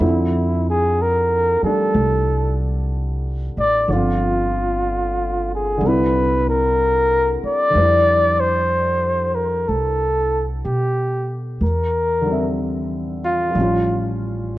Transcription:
Already playing: E4
0.00 F2 D3 F3 C4 E4
0.69 G#4
1.01 A#4
1.62 G3 A3 A4, muted upright bass stroke
1.67 D4
1.94 C2
3.57 A1 D5
3.88 G1 D3 F3 C4 F4
3.93 F4
5.55 G#4
5.78 C2 D3 G3
5.85 C4 E4 B4
6.49 A#4
7.43 D5, muted upright bass stroke
7.70 D3 G3
7.75 F2 C5
7.81 E4
8.40 C5
9.35 A#4
9.68 C2 A4
10.65 B2 G4
11.61 E2 A#4
12.21 D3 G3
12.29 C4 E5
13.24 F4
13.51 F3
13.55 A1 G3 C#4
13.62 F4

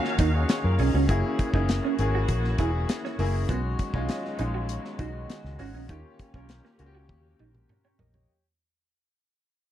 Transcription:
Already playing: D#3 F#3 A#3 C#4 F4 F#4 G#4 F5
0.05 snare
0.19 D#2 D#4 A#4 D#5, kick, closed hi-hat
0.34 G#4 C#5
0.49 G#4 C#5, muted clean electric guitar stroke, snare, closed hi-hat
0.64 F#2 F4 A#4
0.79 B1 C#4 D#4 G#4, open hi-hat
0.94 C#2 C#4 F#4
1.08 F#1 E3 A#3 C#4 E4 F#4 G#4, kick, closed hi-hat
1.39 muted clean electric guitar stroke, kick, closed hi-hat
1.53 F#1 A#3 C#4 D#4 E4 G#4, kick
1.69 snare, closed hi-hat
1.85 C#4
1.99 G#1 A#3 C#4 E4 G#4, muted clean electric guitar stroke, closed hi-hat
2.15 F#4
2.28 A#1, kick, closed hi-hat
2.44 snare
2.58 E1 A#3 C#4 E4 G#4, kick, closed hi-hat
2.89 muted clean electric guitar stroke, snare, closed hi-hat
3.05 C#4, snare
3.19 F#1 A#3 C#4 E4 G#4, open hi-hat
3.49 B1 D#3 F#3 G#3 B3 C#4 D#4 F#4, kick, closed hi-hat
3.79 muted clean electric guitar stroke, kick, closed hi-hat
3.94 B1 G#3 C#4 D#4 F4, kick
4.09 muted clean electric guitar stroke, snare, closed hi-hat
4.25 snare
4.39 A#1 G#3 C#4 D#4 F4, closed hi-hat
4.54 F#4
4.69 closed hi-hat
4.85 snare
4.99 B1 G#3 C#4 D#4 F#4, kick, closed hi-hat
5.30 muted clean electric guitar stroke, snare, closed hi-hat
5.44 C#2, snare
5.59 G#1 G#3 C#4 D#4 F#4, open hi-hat
5.74 A#1 C#4
5.89 D#2 A#3 C#4 D#4 F4 G4, kick, closed hi-hat
6.19 muted clean electric guitar stroke, kick, closed hi-hat
6.34 B1 A#3 C#4 F4 A#4, kick
6.49 snare, closed hi-hat
6.65 A#3, snare
6.79 C#2 A#3 C#4 F4 F#4, muted clean electric guitar stroke, closed hi-hat
6.86 G4
6.95 F#4
7.09 D#2, kick, high tom
7.39 A#1 D#4, mid tom
7.55 mid tom
7.69 muted clean electric guitar stroke, mid tom
7.84 C#4 C#5 G5
7.99 A#1 A#3 A#4 D#5, floor tom
8.14 G4 C#5, floor tom

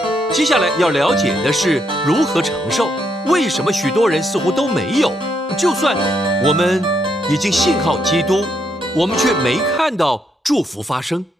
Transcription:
Already playing: F5
0.03 A3
0.30 E3 E5
0.50 D5
0.55 A3
0.69 C5
0.82 E3
1.08 G2 D5
1.29 C5
1.36 D3
1.48 B4
1.61 G3
1.89 D3 A4
2.15 G3
2.28 B4
2.42 D3
2.70 C3 C5
2.98 G3
3.26 C4
3.54 G3
3.83 C4
4.11 G3
4.38 C3
4.67 C4
4.94 G3
5.21 C4
5.49 G3
5.63 G4
5.77 C4
5.94 G2 G3
5.99 D4 G4
6.04 B4
6.25 D5
6.44 E5
6.83 D5
7.04 C5
7.23 B4
7.52 E2 G3
7.57 C4 G4
7.63 C5
8.04 D5
8.42 C5
8.81 B4
9.10 F#2 A3
9.14 C4 D4
9.19 A4
9.40 C5
9.59 D5

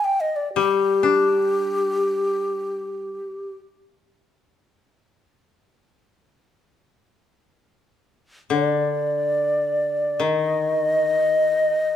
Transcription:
0.05 G5
0.21 D#5
0.36 D5
0.55 G3 G4
1.03 D4
8.50 D3 C#5
8.64 D5
10.20 D#3 D#5

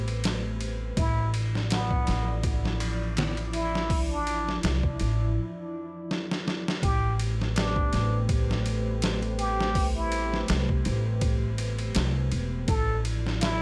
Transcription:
Already playing: A1 A3 G4 B4 C5
0.08 ride
0.24 snare, ride
0.61 ride
0.97 A1 F3 E4 D5, kick, ride
1.34 ride
1.55 snare
1.70 B3, snare, ride
1.91 kick
2.07 A1, snare, ride
2.43 kick, ride
2.65 snare
2.80 ride
3.17 snare, ride
3.37 ride
3.53 E4, ride
3.75 snare
3.90 kick, open hi-hat
4.11 D4
4.27 ride
4.49 snare
4.63 C2, snare, ride
4.83 kick
5.00 A1, ride
6.11 snare
6.31 snare
6.48 snare
6.68 snare
6.83 A1 A3 G4 B4 C5, kick, ride
7.20 ride
7.41 snare
7.56 D4, snare, ride
7.76 kick
7.93 A1, snare, ride
8.29 kick, ride
8.51 snare
8.66 ride
9.02 snare, ride
9.22 ride
9.39 G4, ride
9.61 snare
9.75 kick, open hi-hat
9.96 E4
10.12 ride
10.34 snare
10.48 C2, snare, ride
10.69 kick
10.85 A1, ride
11.21 kick, ride
11.58 ride
11.79 ride
11.95 C2, snare, ride
12.32 E1, ride
12.68 A1 F3 E4 A4 D5, kick, ride
13.05 ride
13.27 snare
13.41 E4, snare, ride

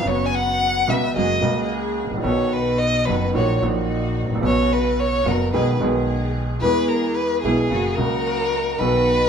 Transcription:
0.04 F#1 F#2 C#3 F#3 B3 C#4 F#4 B4 C#5
0.09 F#4
0.26 G#5
0.35 F#5
0.87 C#2 C#3 F#3 B3 C#4 F#4 B4 E5
1.16 F#1 F#2 C#3 F#3 G#3 A#3 F#4 G#4 D#5
1.42 C#2 C#3 G#3 A#3 F#4 G#4
2.04 G#1
2.11 A1
2.17 A#1
2.22 B1 B2 D#3 F#3 B3 C#5
2.26 B3 D#4 F#4
2.53 B4
2.78 D#5
3.05 F#1 F#2 D#3 F#3 B3 D#4 F#4 B4
3.34 A#1 A#2 D#3 F#3 A#3 D#4 F#4 C#5
3.61 A#1 A#2 D#3 F#3 A#3 D#4 F#4
4.23 G#1
4.30 A1
4.35 A#1
4.40 B1 B2 C#3 F#3 B3 C#4 F#4
4.45 F#4 C#5
4.72 B4
4.99 C#5
5.24 F#1 F#2 C#3 F#3 B3 C#4 F#4 A#4
5.51 B1 B2 D#3 G#3 B3 D#4 G#4 B4
5.79 B1 B2 D#3 G#3 B3 D#4 G#4
5.83 G#4
6.61 E2 E3 G#3 B3 E4 G#4 B4
6.88 A#4
7.14 B4
7.42 B1 B2 E3 G#3 B3 E4 G#4
7.70 F#1 F#2 C#3 F#3 A#3 C#4 F#4
7.95 C#2 C#3 F#3 A#3 C#4 F#4 A#4
7.99 A#3 F#4
8.78 B1 B2 D#3 F#3 B3 D#4 F#4 B4
8.83 F#4

